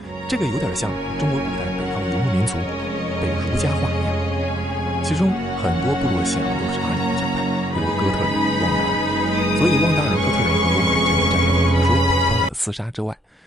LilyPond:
<<
  \new Staff \with { instrumentName = "Violin section" } { \time 3/4 \key fis \major \tempo 4 = 73 ais''4 gis''4 fis''4 | dis''2 gis''4 | fis''4. ais''4. | b''2 dis'''4 |
cis'''2 b''4 | }
  \new Staff \with { instrumentName = "Violin section" } { \time 3/4 \key fis \major << { cis''2.~ | cis''2. | cis''2. | b'2.~ |
b'2. | } \\ { ais'2.~ | ais'4 gis'2 | fis'2. | gis'2.~ |
gis'2. | } >> }
  \new Staff \with { instrumentName = "Viola section" } { \time 3/4 \key fis \major << { cis'2.~ | cis'2. | cis'2. | dis'2. |
cis'2. | } \\ { fis2. | gis2. | ais2. | gis2.~ |
gis2. | } >> }
  \new Staff \with { instrumentName = "Cello section" } { \clef bass \time 3/4 \key fis \major fis,2. | eis,2. | fis,2.~ | fis,2. |
eis,2. | }
  \new Staff \with { instrumentName = "Double bass section" } { \clef bass \time 3/4 \key fis \major fis,,2. | eis,,2. | fis,,2.~ | fis,,2. |
eis,,2. | }
>>